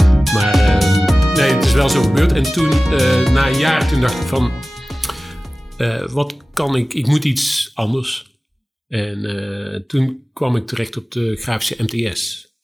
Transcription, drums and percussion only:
0.00 cabasa
0.27 open hi-hat, muted conga, high conga, cabasa
0.40 closed hi-hat, low conga, cabasa
0.54 kick, snare, closed hi-hat, muted conga, cabasa
0.68 closed hi-hat
0.81 open hi-hat, high conga, cabasa
0.95 closed hi-hat, muted conga, cabasa
1.08 kick, closed hi-hat, cabasa
1.22 closed hi-hat, muted conga, high conga
1.35 open hi-hat, low conga, cabasa
1.50 closed hi-hat, cabasa
1.63 kick, snare, closed hi-hat, muted conga, high conga, cabasa
1.77 closed hi-hat, cabasa
1.90 open hi-hat, muted conga, cabasa
2.04 closed hi-hat, high conga, cabasa
2.17 kick, closed hi-hat, cabasa
2.30 muted conga
2.45 open hi-hat, high conga, cabasa
2.58 closed hi-hat, muted conga, low conga, cabasa
2.72 kick, snare, closed hi-hat, cabasa
2.86 closed hi-hat
2.99 open hi-hat, muted conga, high conga, cabasa
3.13 closed hi-hat, cabasa
3.26 kick, closed hi-hat, muted conga, cabasa
3.40 closed hi-hat, high conga
3.54 open hi-hat, low conga, cabasa
3.67 closed hi-hat, muted conga, cabasa
3.81 kick, snare, closed hi-hat, high conga, cabasa
3.94 closed hi-hat, muted conga, cabasa
4.08 open hi-hat, cabasa
4.22 closed hi-hat, high conga, cabasa
4.36 kick, closed hi-hat, muted conga, cabasa
4.62 open hi-hat, muted conga, high conga, cabasa
4.77 closed hi-hat, low conga, cabasa
4.90 kick, snare, closed hi-hat, cabasa
5.03 closed hi-hat, muted conga
5.17 open hi-hat, high conga, cabasa
5.30 closed hi-hat, muted conga, cabasa
5.45 kick, closed hi-hat, cabasa
5.58 closed hi-hat, high conga, cabasa
5.71 open hi-hat, muted conga, low conga, cabasa
5.86 closed hi-hat, cabasa
5.99 kick, snare, closed hi-hat, muted conga, high conga, cabasa
6.13 closed hi-hat, cabasa
6.26 open hi-hat, cabasa
6.40 closed hi-hat, muted conga, high conga, cabasa
6.54 kick, closed hi-hat, cabasa
6.67 closed hi-hat, muted conga, cabasa
6.80 open hi-hat, high conga, cabasa
6.94 closed hi-hat, low conga, cabasa
7.08 kick, snare, closed hi-hat, muted conga, cabasa
7.22 closed hi-hat, cabasa
7.35 open hi-hat, muted conga, high conga, cabasa
7.49 closed hi-hat, cabasa

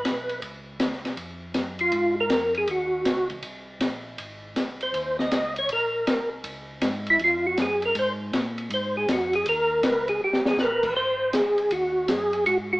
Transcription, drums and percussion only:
0.05 snare, hi-hat pedal, ride
0.29 ride
0.42 ride
0.80 snare, hi-hat pedal, ride
0.93 snare
1.05 snare, ride
1.17 ride
1.54 snare, hi-hat pedal, ride
1.79 ride
1.92 ride
2.30 snare, hi-hat pedal, ride
2.54 ride
2.67 ride
3.05 snare, hi-hat pedal, ride
3.30 kick, ride
3.42 ride
3.80 snare, hi-hat pedal, ride
4.18 ride
4.56 snare, hi-hat pedal, ride
4.81 ride
4.94 ride
5.19 snare
5.31 snare, hi-hat pedal, ride
5.56 ride
5.69 ride
6.07 snare, hi-hat pedal, ride
6.44 ride
6.81 snare, hi-hat pedal, ride
7.07 ride
7.19 ride
7.57 snare, hi-hat pedal, ride
7.82 ride
7.95 ride
8.33 snare, hi-hat pedal, ride
8.58 ride
8.70 ride
9.08 snare, hi-hat pedal, ride
9.33 ride
9.46 ride
9.83 snare, hi-hat pedal, ride
10.08 ride
10.33 snare
10.46 snare
10.58 snare, hi-hat pedal
10.83 kick, crash
11.33 snare, hi-hat pedal, ride
11.58 ride
11.71 ride
12.08 snare, hi-hat pedal, ride
12.33 ride
12.46 ride

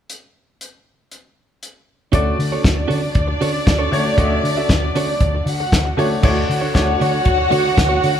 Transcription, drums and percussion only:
0.10 closed hi-hat
0.61 closed hi-hat
1.12 closed hi-hat
1.63 closed hi-hat
2.13 kick, closed hi-hat
2.40 open hi-hat
2.64 kick, snare, closed hi-hat
2.91 open hi-hat
3.15 kick, closed hi-hat
3.42 open hi-hat
3.67 kick, snare, closed hi-hat
3.93 open hi-hat
4.18 kick, closed hi-hat
4.45 open hi-hat
4.69 kick, snare, closed hi-hat
4.96 open hi-hat
5.20 kick, closed hi-hat
5.47 open hi-hat
5.72 kick, snare, closed hi-hat
5.99 open hi-hat
6.23 kick, crash
6.51 open hi-hat
6.75 kick, snare, closed hi-hat
7.01 open hi-hat
7.25 kick, closed hi-hat
7.52 open hi-hat
7.78 kick, snare, closed hi-hat
8.04 open hi-hat

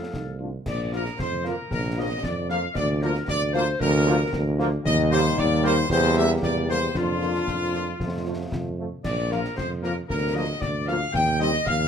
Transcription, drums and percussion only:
0.14 concert bass drum, snare
0.66 concert bass drum, snare, crash
0.92 snare
1.05 snare
1.19 concert bass drum, snare
1.45 snare
1.71 concert bass drum, snare
2.23 concert bass drum, snare
2.49 snare
2.75 concert bass drum, snare, crash
3.01 snare
3.15 snare
3.28 concert bass drum, snare
3.54 snare
3.80 concert bass drum, snare
4.33 concert bass drum, snare
4.59 snare
4.85 concert bass drum, snare, crash
5.12 snare
5.25 snare
5.38 concert bass drum, snare
5.64 snare
5.90 concert bass drum, snare
6.42 concert bass drum, snare
6.69 snare
6.95 concert bass drum, snare, crash
7.21 snare
7.35 snare
7.48 concert bass drum, snare
7.73 snare
8.00 concert bass drum, snare
8.52 concert bass drum, snare
9.04 concert bass drum, snare, crash
9.31 snare
9.44 snare
9.58 concert bass drum, snare
9.84 snare
10.10 concert bass drum, snare
10.62 concert bass drum, snare
10.88 snare
11.14 concert bass drum, snare, crash
11.40 snare
11.53 snare
11.66 concert bass drum, snare

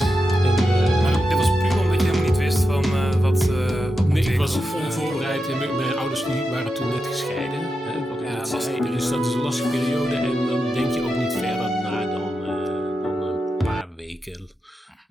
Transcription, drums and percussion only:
0.01 kick, closed hi-hat
0.30 closed hi-hat
0.58 snare, clap, closed hi-hat
0.86 closed hi-hat
1.01 snare
1.14 kick, closed hi-hat
1.43 kick, closed hi-hat
1.71 snare, clap, closed hi-hat
2.00 snare, open hi-hat
2.14 snare
2.28 kick, closed hi-hat
2.56 kick, closed hi-hat
2.84 snare, closed hi-hat
3.13 closed hi-hat
3.41 kick, snare, closed hi-hat
3.69 closed hi-hat, high tom
3.98 closed hi-hat, mid tom
4.12 mid tom
4.26 closed hi-hat, floor tom
4.40 floor tom
13.61 kick

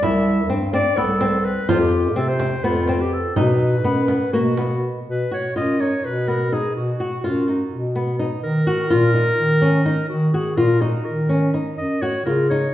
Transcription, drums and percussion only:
0.03 frame drum
0.27 frame drum
0.74 frame drum
1.21 frame drum
1.69 frame drum
1.92 frame drum
2.40 frame drum
2.88 frame drum
3.36 frame drum
3.84 frame drum
4.08 frame drum
4.58 frame drum

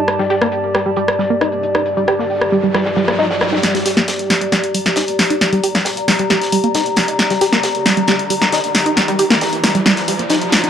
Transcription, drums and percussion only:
0.08 cross-stick, closed hi-hat
0.20 snare
0.30 snare, closed hi-hat
0.42 cross-stick
0.52 closed hi-hat
0.74 cross-stick, snare, closed hi-hat
0.96 closed hi-hat
1.08 cross-stick
1.19 snare, closed hi-hat
1.41 cross-stick, closed hi-hat
1.52 closed hi-hat
1.63 closed hi-hat
1.75 cross-stick, closed hi-hat
1.86 closed hi-hat
1.97 closed hi-hat
2.08 cross-stick, closed hi-hat
2.19 snare
2.30 open hi-hat
2.41 cross-stick, closed hi-hat
2.53 closed hi-hat
2.64 closed hi-hat
2.74 cross-stick, snare, closed hi-hat
2.86 snare, closed hi-hat
2.96 snare, closed hi-hat
3.08 cross-stick, snare, closed hi-hat
3.18 snare, closed hi-hat
3.31 snare, closed hi-hat
3.41 cross-stick, snare, closed hi-hat
3.52 snare, closed hi-hat
3.63 snare, closed hi-hat
3.75 snare, closed hi-hat
3.86 snare, closed hi-hat, open hi-hat
3.97 snare, closed hi-hat
4.08 snare, closed hi-hat
4.19 closed hi-hat
4.30 snare, closed hi-hat, open hi-hat
4.41 closed hi-hat
4.52 snare, closed hi-hat
4.64 closed hi-hat
4.74 closed hi-hat, open hi-hat
4.86 snare, closed hi-hat
4.96 snare, closed hi-hat
5.08 closed hi-hat
5.19 snare, closed hi-hat, open hi-hat
5.30 closed hi-hat
5.41 snare, closed hi-hat
5.53 closed hi-hat
5.64 closed hi-hat, open hi-hat
5.75 snare, closed hi-hat
5.85 snare, closed hi-hat, open hi-hat
5.97 closed hi-hat
6.08 snare, closed hi-hat, open hi-hat
6.19 closed hi-hat
6.30 snare, closed hi-hat
6.41 snare, closed hi-hat
6.52 closed hi-hat, open hi-hat
6.64 closed hi-hat
6.74 snare, closed hi-hat
6.86 closed hi-hat
6.96 snare, closed hi-hat, open hi-hat
7.08 closed hi-hat
7.19 snare, closed hi-hat
7.30 snare, closed hi-hat
7.41 snare, closed hi-hat, open hi-hat
7.53 snare, closed hi-hat
7.63 snare, closed hi-hat
7.75 closed hi-hat
7.86 snare, closed hi-hat, open hi-hat
7.97 closed hi-hat
8.08 snare, closed hi-hat
8.19 closed hi-hat
8.30 closed hi-hat, open hi-hat
8.42 snare, closed hi-hat
8.52 snare, closed hi-hat
8.64 closed hi-hat
8.75 snare, closed hi-hat, open hi-hat
8.86 closed hi-hat
8.97 snare, closed hi-hat
9.08 closed hi-hat
9.19 closed hi-hat, open hi-hat
9.30 snare, closed hi-hat
9.41 snare, closed hi-hat, open hi-hat
9.53 closed hi-hat
9.64 snare, closed hi-hat, open hi-hat
9.75 closed hi-hat
9.86 snare, closed hi-hat
9.96 snare, closed hi-hat
10.08 closed hi-hat, open hi-hat
10.19 closed hi-hat
10.30 snare, closed hi-hat
10.41 closed hi-hat
10.52 snare, closed hi-hat, open hi-hat
10.64 closed hi-hat

